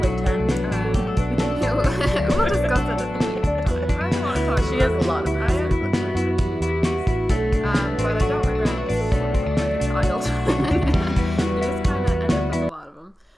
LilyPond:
<<
  \new Staff \with { instrumentName = "Soft synth lead" } { \time 4/4 \key e \minor \tempo 4 = 132 a'8 a'8 b'8. a'8. b'8 d''8. d''16 | d''2~ d''8 b'8 a'8 d''8 | b'4 b'4 a'4 g'4 | fis'4 fis'4 g'4. fis'8 |
a'8 a'8 b'8. a'8. a'8 b'8. a'16 | d''2.~ d''8 r8 | r8 b'4. b'4 d''4 | }
  \new Staff \with { instrumentName = "Clean electric guitar" } { \time 4/4 \key e \minor fis8 d'8 b8 d'8 g'16 a'16 d'8 a'8 d'8 | fis8 d'8 b8 d'8 a'8 d'8 a'8 d'8 | r8 d'16 e'16 b8 e'8 fis'8 e'4 e'8~ | e'8 e'8 b8 e'4 e'8 fis'8 e'8 |
a8 d'8 a8 c'16 d'16 fis'8 c'16 d'16 e'16 fis'16 d'8 | a8 c'16 d'16 a8 d'8 fis'8 d'8 fis'8 d'8 | g8 e'8 fis'8 e'8 fis'8 b8 fis'8 e'8 | }
  \new Staff \with { instrumentName = "Steel-string acoustic guitar" } { \time 4/4 \key e \minor <b, fis a d' fis'>8 <a d' fis'>8 <fis a d' fis'>8 <a d' fis'>8 <b, fis a d' fis'>8 <a d' fis'>8 <fis a d' fis'>8 <a d' fis'>8 | <b, fis a d' fis'>8 <a d' fis'>8 <fis a d' fis'>8 <a d' fis'>8 <b, fis a d' fis'>8 <a d' fis'>8 <fis a d' fis'>8 <a d' fis'>8 | <e g b e' fis'>8 <b e' fis'>8 <g b e' fis'>8 <b e' fis'>8 <e g b e' fis'>8 <b e' fis'>8 <g b e' fis'>8 <b e' fis'>8 | <e g b e' fis'>8 <b e' fis'>8 <g b e' fis'>8 <b e' fis'>8 <e g b e' fis'>8 <b e' fis'>8 <g b e' fis'>8 <b e' fis'>8 |
<b, fis a d' fis'>8 <a d' fis'>8 <fis a d' fis'>8 <a d' fis'>8 <b, fis a d' fis'>8 <a d' fis'>8 <fis a d' fis'>8 <a d' fis'>8 | <b, fis a d' fis'>8 <a d' fis'>8 <fis a d' fis'>8 <a d' fis'>8 <b, fis a d' fis'>8 <a d' fis'>8 <fis a d' fis'>8 <a d' fis'>8 | <e g b e' fis'>8 <b e' fis'>8 <g b e' fis'>8 <b e' fis'>8 <e g b e' fis'>8 <b e' fis'>8 <g b e' fis'>8 <b e' fis'>8 | }
  \new Staff \with { instrumentName = "Picked electric bass" } { \clef bass \time 4/4 \key e \minor b,,8. c,8. a,,4 b,,4 a,,8 | b,,8. d,8. b,,4 a,,4 d,8 | e,8. fis,8. d,4 e,4 d,8 | e,8. g,8. fis,4 e,4 a,,8 |
b,,8. c,8. a,,4 b,,4 a,,8 | b,,8. d,8. c,8. r16 b,,4 d,8 | e,8 e,4. fis,8 e,8 d,8 e,8 | }
  \new DrumStaff \with { instrumentName = "Drums" } \drummode { \time 4/4 <hh bd>8 <hh bd>8 <hh sn>8 hh8 <hh bd>8 <hh bd>8 <hh sn>8 hh8 | <hh bd>8 <hh bd sn>8 <hh sn>8 hh8 <hh bd>8 hh8 <hh sn>8 <hh bd>8 | <hh bd>8 <hh bd sn>8 <hh sn>8 hh8 <hh bd>8 <hh bd>8 <hh sn>8 hh8 | <hh bd>8 <hh bd>8 <hh sn>8 hh8 <hh bd>8 hh8 <hh sn>8 <hh bd>8 |
<hh bd>8 <hh bd>8 <hh sn>8 hh8 <hh bd>8 <hh bd>8 <hh sn>8 hho8 | <hh bd>8 <hh bd>8 <hh sn>8 hh8 <hh bd>8 hh8 sn16 tommh16 toml16 tomfh16 | <cymc bd>8 <hh bd sn>8 <hh sn>8 hh8 <hh bd>8 <hh bd>8 <hh sn>8 hh8 | }
>>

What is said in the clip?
Like ten. Um, we'll discuss it at a later time. I don't want to talk about it. She about has it. a lot of masters I have anyway. too many degrees. Um, but I don't regret a single one of them, like a child. you just kind of end up with a lot of them.